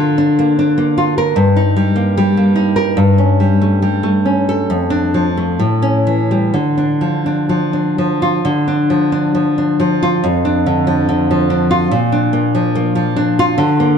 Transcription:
nylon-string guitar
Already playing: D3
0.00 F4
0.18 D4
0.39 A#3
0.59 D4
0.78 A#3
0.98 F4
1.18 A#4
1.36 G2
1.56 D#4
1.76 G3
1.96 A#3
2.17 G3
2.37 A#3
2.56 D#4
2.76 A#4
2.97 G2
3.18 C#4
3.40 G3
3.61 A3
3.82 G3
4.03 A3
4.25 C#4
4.49 A4
4.70 F2
4.90 D4
5.14 F3
5.37 A3
5.59 A2
5.82 C#4
6.07 E3
6.31 G3
6.54 D3
6.78 D4
7.01 F3
7.26 D4
7.49 F3
7.73 D4
7.98 F3
8.22 F4
8.45 D3
8.68 D4
8.90 F3
9.12 D4
9.35 F3
9.58 D4
9.80 F3
10.03 F4
10.24 F2
10.45 D4
10.66 D3
10.87 F3
11.09 D3
11.31 F3
11.50 D4
11.71 F4
11.91 A#2
12.12 D4
12.33 A#3
12.55 F3
12.75 A#3
12.95 F3
13.16 D4
13.39 F4
13.58 D3
13.80 A#3

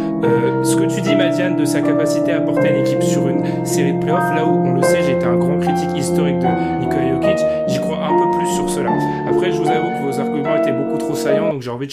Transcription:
grand piano
Already playing: C#2 D#3 E3 C#4 E5 G#5 C#6 A#6
0.23 C2 A#4
0.65 E3
1.06 D4 E5
1.47 E3
1.83 D3 D5
2.21 E3
2.57 C2 C5
2.96 F3
3.33 D#4
3.70 F3
4.07 D#3 F5 A#5
4.13 D#6 G6
4.46 F3
4.82 F2 C5
5.25 F3
5.67 C4 G5
6.08 F3
6.44 E2 F#5
6.84 E4 F#4
7.23 D#2 D#5
7.67 F#3
8.09 F4 A#5
8.49 F#3
8.87 D2 A5
9.28 F4 A4
9.67 F#1 F#5
10.07 A#3
10.45 E4 E5
10.86 A#3
11.28 G#3 D#5

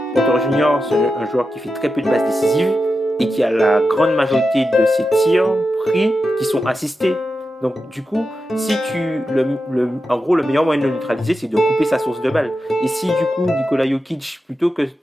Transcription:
steel-string acoustic guitar
Already playing: D4 E4 F#4 B4
0.15 C4 E4
0.52 C4 E4
0.91 E3 G#4
1.67 E4
2.03 A3 C#4 G4 A4 E5
2.42 A4
3.19 A3
3.59 A4
3.97 C5
4.32 A3 E5
4.73 C5
5.12 A4
5.45 A3
5.86 A4
6.24 G4
6.62 D3
7.00 C4
7.76 D3
8.15 D4
8.50 A3
8.69 C4
8.89 D3
9.28 C4
10.04 D3
10.43 D4
10.81 C4
11.19 A2
11.57 A4
12.29 A2
12.70 A4
13.09 C5
13.44 A2 E5

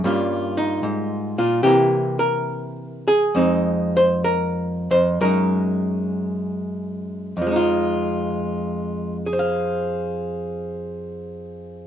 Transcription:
hollow-body jazz guitar
0.04 G2 G3 A#3 C#4 F4
0.57 D#4
0.83 G#2
1.38 A#2 F4
1.63 C3 E3 A#3 E4 G4
2.19 A#4
3.08 G#4
3.35 F2 G#3 C4 D#4
3.97 C5
4.24 A#4
4.91 F2 C5
5.21 F#2 F#3 G#3 D#4 A#4
7.37 F2
7.42 F3
7.47 G#3
7.51 D#4
7.56 F4
9.26 G#4
9.33 C5
9.39 F5

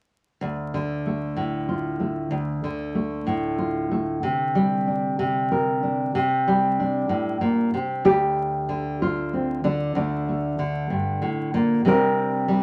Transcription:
nylon-string guitar
0.41 D2
0.74 D3
1.06 A3
1.36 A2
1.69 F4
2.00 A3
2.31 D2
2.64 D3
2.95 A3
3.27 A2
3.59 F4
3.91 A3
4.23 C3
4.55 G3
4.87 D4
5.19 C3
5.52 A#4
5.83 D4
6.15 C3
6.48 G3
6.80 D4
7.09 A2
7.41 A#2
7.74 C3
8.05 D2 G4
8.69 D3
9.02 F4
9.33 C4
9.64 D3 D4
9.95 D2 D4
10.28 A3
10.59 D3
10.90 G2
11.22 A2
11.54 A#2
11.85 C3 G3 C4 D4 A#4
12.48 G3

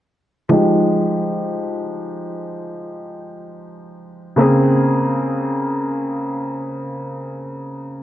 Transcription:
felt piano
0.49 F3 G#3 D#4
0.53 G4
4.36 C#3 A#3 C4
4.40 G#4

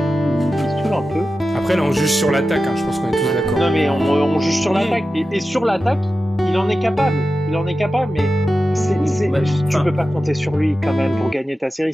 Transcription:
steel-string acoustic guitar
Already playing: G2 D3 A3 D4 E4
0.52 G4
1.10 G2 G4
1.40 E4
1.70 G3
1.97 A4
2.28 E3
2.56 G4
3.13 A4
3.44 G2 B3
3.56 G4
4.00 E4
4.62 E3
5.81 G2 F#4
6.39 F#4
6.97 D3 A4
8.17 G2 A4
8.48 F#4
8.77 A3
9.35 D3
10.54 G2
10.83 E4
11.13 A3

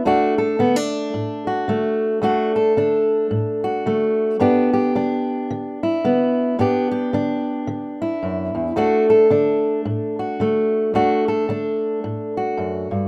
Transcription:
steel-string acoustic guitar
0.05 D2 A3 D4 F#4
0.38 A4
0.59 D3 B3
0.76 D4
1.14 A2
1.47 F#4
1.68 D3 A3
2.22 D2 A3 D4 F#4
2.56 A4
2.77 D3 D4
3.31 A2
3.64 F#4
3.86 D3 A3
4.40 G2 B3 D4 G4
4.74 G4
4.95 D3 D4
5.50 D3
5.83 E4
6.04 D3 B3
6.59 G2 B3 D4 G4
6.91 G4
7.13 D3 D4
7.67 D3
8.02 E4
8.23 F#2
8.55 E2
8.76 D2 A3 D4 F#4
9.10 A4
9.30 D3 D4
9.85 A2
10.19 F#4
10.40 D3 A3
10.94 D2 A3 D4 F#4
11.28 A4
11.49 D3 D4
12.04 A2
12.37 F#4
12.57 F#2
12.91 G2

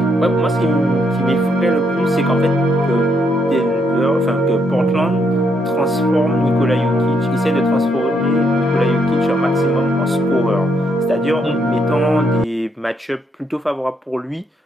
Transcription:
analog synth pad
Already playing: B2 F#3 A#3 D#4 A#4
1.28 C#3 E4
4.54 B2 A#3 D#4
7.81 C#3 F#3 E4 A#4
11.07 B2 F#3 A#3 D#4 A#4

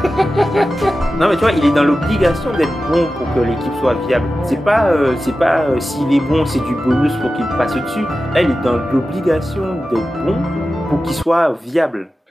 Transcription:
grand piano
Already playing: C#1 C#2
0.13 B4 B5
0.21 D1 D2
0.42 B4 G5 B5
0.51 F3 G3 D4
0.71 C5 C6
0.81 C2 C3 D5 D6
1.01 E5 C6 E6
1.12 E3 G3 E4
1.32 E5 E6
1.41 G1 G2
1.61 D5 B5 D6
1.73 F3 B3 E4
1.92 E5 E6
2.01 D1 D2 F5 F6
2.23 G5 D6 G6
2.33 G3 B3 F4
2.54 G5 G6
2.63 C2 C3 C5 C6
2.82 D5 D6
2.93 G3 C4 E4 C5 C6
3.16 G4 G5
3.24 D1 D2 F#4 D5 F#5
3.56 D3 C4 D4 A4 A5
3.74 A4 A5
3.83 G1 G2 B4 G5 B5
4.14 D1 D2
4.45 D3 B3 D4
4.75 G1 G2 E5 E6
4.95 D5 D6
5.06 C2 C3 C5 C6
5.25 E5 E6
5.37 C3 C4 E4
5.57 C5 C6
5.68 G1 G2
5.88 A4 A5
5.98 C3 C4 E4 B4 B5
6.19 C5 C6
6.28 D1 D2 B4 B5
6.50 C5 C6
6.58 A3 C4 D4 D5 D6
6.78 E5 E6
6.90 A1 A2 F#5 F#6
7.20 A3 C4 D4 F#5 F#6
7.41 E5 E6
7.49 G1 G2 D5 D6
7.71 F5 F6
7.81 G3 B3 D4
8.02 D5 D6
8.08 D1 D2 E5 E6
8.32 F5 F6
8.42 F#1 F#2 F5 F6
8.64 E5 E6
8.71 G1 G2 D5 D6
9.00 G3 B3 D4
9.30 D1 D2
9.62 G3 B3 D4 E5 E6
9.83 D5 D6
9.95 C2 E3 C5 C6
10.15 E5 E6
10.25 D2 F3
10.44 C5 C6
10.54 E2 G3
10.73 A4 A5
10.84 C2 E3 B4 B5
11.07 C5 C6
11.16 D1 D2 B4 B5

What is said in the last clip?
Non, mais tu vois, il est dans l'obligation d'être bon pour que l'équipe soit viable. C'est pas, euh, c'est pas euh, s'il est bon, c'est du bonus pour qu'il passe au-dessus. Là, il est dans l'obligation d'être bon pour qu'il soit viable.